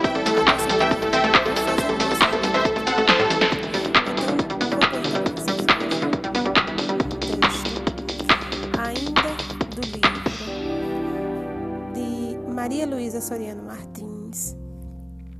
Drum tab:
CC |----------------|----------------|----------------|----------------|
HH |xxoxxxoxxxoxxxox|xxoxxxoxxxoxxxox|xxoxxxoxxxoxxxox|xxoxxxoxxxoxxxox|
SH |xxxxxxxxxxxxxxxx|xxxxxxxxxxxxxxxx|----------------|----------------|
CP |----x-------x---|----x-------x---|----x-------x---|----x-------x---|
SD |----------------|------------o--o|----------------|----------------|
BD |o---o---o---o---|o---o---o-------|o---o---o---o---|o---o---o---o---|

CC |----------------|--------------x-|----------------|----------------|
HH |xxoxxxoxxxoxxxox|xxoxxxoxxxoxxx--|----------------|----------------|
SH |----------------|----------------|----------------|----------------|
CP |----x-------x---|----x-------x---|----------------|----------------|
SD |----------------|----------------|----------------|----------------|
BD |o---o---o---o---|o---o---o---o-o-|----------------|----------------|